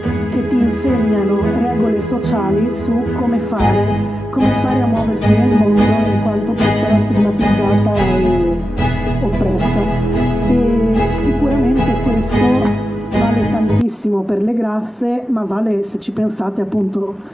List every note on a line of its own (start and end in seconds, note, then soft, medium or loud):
0.00 3.56 G#3 medium
0.00 3.60 E4 medium
0.00 3.36 G#4 medium
0.00 3.56 G#4 medium
0.00 3.56 B4 medium
0.05 0.14 E2 medium
0.05 0.22 E3 medium
0.05 0.30 B3 medium
0.33 0.41 E2 soft
0.33 0.41 B3 soft
0.33 0.49 E4 medium
0.60 0.69 E2 soft
0.60 0.68 G#3 soft
0.60 0.76 G#3 medium
0.87 0.95 E2 soft
0.87 1.04 E3 medium
0.87 1.12 B3 soft
1.41 1.49 E2 medium
1.41 1.58 E3 medium
1.41 1.67 B3 soft
1.69 1.77 E2 soft
1.69 1.78 B3 soft
1.69 1.86 E4 soft
1.96 2.04 E2 soft
1.96 2.06 G#3 soft
1.96 2.13 B3 soft
2.23 2.31 E2 soft
2.23 2.40 E3 medium
2.23 2.49 B3 soft
2.51 2.59 E2 soft
2.51 2.60 B3 soft
2.51 2.67 E4 soft
2.78 2.87 E2 soft
2.78 2.94 G#3 soft
2.78 2.87 G#3 soft
3.06 3.14 E2 soft
3.06 3.22 E3 medium
3.06 3.31 B3 soft
3.59 3.68 G#1 soft
3.59 7.97 G#1 medium
3.59 3.68 G#2 soft
3.59 7.92 G#3 medium
3.59 3.77 G#3 medium
3.59 3.85 B3 soft
3.59 7.92 D#4 medium
3.59 3.85 G#4 medium
3.59 7.92 G#4 medium
3.59 7.92 B4 medium
3.59 3.85 D#5 soft
3.87 3.95 G#1 soft
3.87 3.96 G#2 soft
3.87 3.95 B3 soft
3.87 4.04 B3 soft
3.87 3.95 G#4 soft
3.87 3.95 D#5 soft
4.40 4.50 G#1 soft
4.40 4.50 G#2 medium
4.40 4.58 G#3 medium
4.40 4.67 B3 soft
4.40 4.66 G#4 soft
4.40 4.67 D#5 medium
4.69 4.77 G#1 soft
4.69 4.77 G#2 soft
4.69 4.77 B3 soft
4.69 4.86 D#4 medium
4.69 4.77 G#4 soft
4.69 4.77 D#5 soft
4.95 5.05 G#1 soft
4.95 5.04 G#2 soft
4.95 5.04 B3 soft
4.95 5.03 D#4 soft
4.95 5.13 G#4 soft
4.95 5.03 B4 soft
5.22 5.32 G#1 medium
5.22 5.32 G#2 medium
5.22 5.40 G#3 medium
5.22 5.48 B3 medium
5.22 5.49 G#4 medium
5.22 5.48 D#5 medium
5.50 5.59 G#1 soft
5.50 5.59 G#2 soft
5.50 5.59 B3 soft
5.50 5.59 G#4 soft
5.50 5.67 G#4 soft
5.50 5.58 D#5 soft
5.78 5.86 G#1 medium
5.78 5.86 G#2 medium
5.78 5.94 G#3 medium
5.78 6.03 B3 medium
5.78 6.03 G#4 medium
5.78 6.04 D#5 medium
6.05 6.13 G#1 soft
6.05 6.13 G#2 soft
6.05 6.13 B3 soft
6.05 6.22 B3 medium
6.05 6.14 G#4 soft
6.05 6.14 D#5 soft
6.59 6.68 G#1 medium
6.59 6.68 G#2 medium
6.59 6.76 G#3 medium
6.59 6.85 B3 medium
6.59 6.85 G#4 medium
6.59 6.85 D#5 medium
6.87 6.96 G#1 soft
6.87 6.96 G#2 soft
6.87 6.95 B3 soft
6.87 7.03 D#4 medium
6.87 6.96 G#4 soft
6.87 6.95 D#5 soft
7.14 7.23 G#1 soft
7.14 7.23 G#2 soft
7.14 7.22 B3 soft
7.14 7.23 D#4 soft
7.14 7.31 G#4 medium
7.14 7.23 B4 soft
7.41 7.50 G#1 medium
7.41 7.50 G#2 medium
7.41 7.58 G#3 medium
7.41 7.67 B3 medium
7.41 7.67 G#4 medium
7.41 7.67 D#5 medium
7.69 7.77 G#1 soft
7.69 7.77 G#2 soft
7.69 7.77 B3 medium
7.69 7.85 G#4 medium
7.69 7.78 G#4 medium
7.69 7.77 D#5 soft
7.96 12.34 E1 medium
7.96 8.04 E1 medium
7.96 8.05 E2 medium
7.96 8.13 E3 medium
7.96 12.29 G#3 medium
7.96 8.22 B3 medium
7.96 12.32 E4 medium
7.96 12.29 G#4 medium
7.96 8.22 G#4 medium
7.96 12.29 B4 medium
7.96 8.22 E5 medium
8.23 8.32 E1 soft
8.23 8.31 E2 soft
8.23 8.40 G#3 soft
8.23 8.32 B3 soft
8.23 8.32 G#4 soft
8.23 8.32 E5 soft
8.78 8.86 E1 medium
8.78 8.86 E2 medium
8.78 8.95 E3 medium
8.78 9.04 B3 medium
8.78 9.04 G#4 medium
8.78 9.03 E5 medium
9.05 9.13 E1 soft
9.05 9.13 E2 soft
9.05 9.13 B3 soft
9.05 9.22 B3 medium
9.05 9.14 G#4 soft
9.05 9.14 E5 soft
9.32 9.40 E1 soft
9.32 9.40 E2 soft
9.32 9.41 B3 soft
9.32 9.49 E4 medium
9.32 9.41 E4 soft
9.32 9.41 B4 soft
9.60 9.68 E1 medium
9.60 9.68 E2 soft
9.60 9.77 E3 medium
9.60 9.85 B3 medium
9.60 9.85 G#4 soft
9.60 9.85 E5 soft
9.87 9.95 E1 soft
9.87 9.95 E2 soft
9.87 9.95 B3 soft
9.87 10.04 E4 medium
9.87 9.95 G#4 soft
9.87 9.96 E5 soft
10.14 10.23 E1 medium
10.14 10.22 E2 soft
10.14 10.31 E3 medium
10.14 10.39 B3 soft
10.14 10.39 G#4 soft
10.14 10.40 E5 soft
10.41 10.50 E1 soft
10.41 10.50 E2 soft
10.41 10.58 G#3 soft
10.41 10.50 B3 soft
10.41 10.49 G#4 soft
10.41 10.50 E5 soft
10.96 11.04 E1 soft
10.96 11.04 E2 soft
10.96 11.13 E3 medium
10.96 11.22 B3 soft
10.96 11.21 G#4 soft
10.96 11.21 E5 soft
11.22 11.31 E1 soft
11.22 11.31 E2 soft
11.22 11.32 B3 soft
11.22 11.40 B3 soft
11.22 11.30 G#4 soft
11.22 11.31 E5 soft
11.50 11.58 E1 soft
11.50 11.58 E2 soft
11.50 11.58 B3 soft
11.50 11.58 E4 soft
11.50 11.67 E4 soft
11.50 11.59 B4 soft
11.77 11.86 E1 soft
11.77 11.85 E2 soft
11.77 11.94 E3 medium
11.77 12.03 B3 soft
11.77 12.03 G#4 soft
11.77 12.03 E5 soft
12.04 12.13 E1 soft
12.04 12.12 E2 soft
12.04 12.13 B3 soft
12.04 12.22 E4 soft
12.04 12.13 G#4 soft
12.04 12.14 E5 soft
12.32 12.40 G#1 medium
12.32 13.81 G#1 medium
12.32 12.40 G#2 soft
12.32 13.81 G#3 medium
12.32 12.50 G#3 medium
12.32 12.57 B3 soft
12.32 13.81 D#4 medium
12.32 12.57 G#4 medium
12.32 13.81 G#4 medium
12.32 13.81 B4 medium
12.32 12.58 D#5 medium
12.59 12.68 G#1 soft
12.59 12.68 G#2 soft
12.59 12.67 B3 soft
12.59 12.77 B3 medium
12.59 12.67 G#4 soft
12.59 12.67 D#5 soft
13.13 13.22 G#1 soft
13.13 13.22 G#2 medium
13.13 13.31 G#3 medium
13.13 13.39 B3 medium
13.13 13.39 G#4 medium
13.13 13.39 D#5 medium
13.41 13.49 G#1 soft
13.41 13.50 G#2 soft
13.41 13.49 B3 soft
13.41 13.58 D#4 medium
13.41 13.50 G#4 soft
13.41 13.49 D#5 soft
13.68 13.76 G#1 soft
13.68 13.77 G#2 soft
13.68 13.76 B3 soft
13.68 13.77 D#4 soft
13.68 13.81 G#4 medium
13.68 13.77 B4 soft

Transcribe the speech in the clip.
che ti insegnano regole sociali su come fare, come fare a muoversi nel mondo in quanto persona stigmatizzata e oppressa. E sicuramente questo vale tantissimo per le grasse, ma vale se ci pensate appunto